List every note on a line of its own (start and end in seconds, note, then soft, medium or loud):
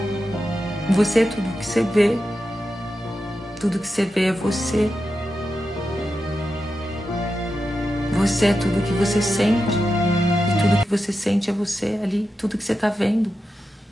0.00 1.64 G#1 medium
0.00 0.29 G#2 medium
0.00 1.63 G#2 medium
0.00 0.33 G3 medium
0.00 0.30 C4 medium
0.00 1.65 C4 soft
0.00 1.58 F4 soft
0.00 0.33 G4 medium
0.00 1.35 C5 medium
0.00 0.29 D#5 medium
0.00 1.70 D#5 soft
0.00 0.33 G5 medium
0.32 0.78 F3 medium
0.32 1.64 F3 soft
0.32 1.66 C4 medium
0.32 1.64 D#4 soft
0.32 0.78 F4 medium
0.32 1.65 C5 soft
0.32 1.66 D#5 medium
0.32 0.77 F5 medium
0.32 1.64 F5 medium
0.32 1.64 G#5 medium
0.76 1.66 D#3 medium
0.76 1.68 D#4 medium
0.76 1.67 D#5 medium
1.50 4.36 A#2 soft
1.54 4.26 A#3 soft
1.59 4.31 F4 soft
1.63 4.42 D5 soft
1.67 4.21 A#1 medium
1.67 3.01 A#2 soft
1.67 3.05 A#2 medium
1.67 3.04 A#3 medium
1.67 2.93 D4 medium
1.67 3.02 A#4 medium
1.67 4.05 D5 medium
1.67 4.17 D5 soft
1.67 4.05 F5 medium
3.04 4.37 F3 soft
3.04 4.38 D4 soft
3.04 3.47 F4 soft
3.04 4.38 A#4 soft
3.50 3.96 A#4 medium
3.96 4.41 G#4 medium
4.23 7.02 D#3 soft
4.28 6.93 A#3 soft
4.32 6.97 F4 soft
4.37 7.09 C5 medium
4.37 7.09 D#5 soft
4.41 5.72 D#2 medium
4.41 7.04 D#2 medium
4.41 4.83 C3 medium
4.41 4.83 C4 medium
4.41 7.03 G4 medium
4.41 4.83 C5 medium
4.41 5.72 D#5 medium
4.41 4.62 D#5 soft
4.41 5.72 D#5 medium
4.64 4.87 F5 soft
4.86 5.75 A#2 medium
4.86 5.74 A#3 medium
4.86 5.75 A#4 medium
4.86 5.09 D#5 soft
5.09 5.31 F5 soft
5.31 5.52 D#5 soft
5.54 5.76 F5 soft
5.75 5.98 A#2 medium
5.75 7.04 F3 soft
5.75 5.97 A#3 medium
5.75 7.04 D#4 soft
5.75 5.98 A#4 medium
5.75 7.04 A#4 soft
5.75 7.09 D#5 medium
5.75 5.98 D#5 medium
5.75 7.06 D#5 medium
5.97 6.20 D3 medium
5.97 6.20 D4 medium
5.97 6.20 D5 medium
5.97 6.20 F5 soft
6.19 7.08 D#3 medium
6.19 7.07 D#4 medium
6.19 6.40 D#5 soft
6.19 7.08 D#5 medium
6.41 6.63 F5 soft
6.63 6.85 D#5 soft
6.85 7.07 F5 soft
6.89 9.62 A#2 medium
6.94 9.64 A#3 soft
6.98 9.57 F4 soft
7.03 7.27 D5 medium
7.03 9.62 F5 soft
7.07 9.64 A#1 medium
7.07 8.35 A#2 medium
7.07 7.51 F3 medium
7.07 10.83 F4 medium
7.07 7.51 F4 medium
7.07 8.36 A#4 medium
7.07 8.36 D5 medium
7.07 7.50 F5 medium
7.07 8.38 F5 medium
7.28 7.50 F5 soft
7.50 8.38 D3 medium
7.50 8.38 D4 medium
7.50 7.73 D5 soft
7.50 8.37 D5 medium
7.73 7.95 F5 medium
7.94 8.15 D5 medium
8.16 8.38 F5 medium
8.37 8.81 D3 medium
8.37 9.64 F3 soft
8.37 8.81 D4 medium
8.37 9.64 F4 soft
8.37 9.64 A#4 medium
8.37 9.64 A#4 soft
8.37 8.60 D5 medium
8.37 8.81 D5 medium
8.37 9.66 D5 medium
8.37 9.65 F5 medium
8.60 8.81 F5 medium
8.81 9.03 G3 medium
8.81 9.03 G4 medium
8.81 9.01 D5 medium
8.81 9.03 G5 medium
9.02 9.24 G#3 medium
9.02 9.25 G#4 loud
9.02 9.25 F5 medium
9.02 9.24 G#5 medium
9.24 9.46 G3 medium
9.24 9.46 G4 loud
9.24 9.46 D5 medium
9.24 9.46 G5 medium
9.45 9.67 D#3 medium
9.45 9.68 D#4 loud
9.45 9.68 D#5 medium
9.45 9.66 F5 medium
9.50 10.83 G#2 medium
9.54 10.83 C4 medium
9.59 10.83 F4 medium
9.63 10.55 F4 loud
9.63 10.83 C5 medium
9.63 10.83 F5 medium
9.63 10.53 F5 loud
9.63 10.83 F5 medium
9.67 10.83 G#1 medium
9.67 10.83 G#2 medium
9.67 10.56 F3 loud
10.54 10.83 D#3 medium
10.54 10.83 D#4 loud
10.54 10.83 D#5 loud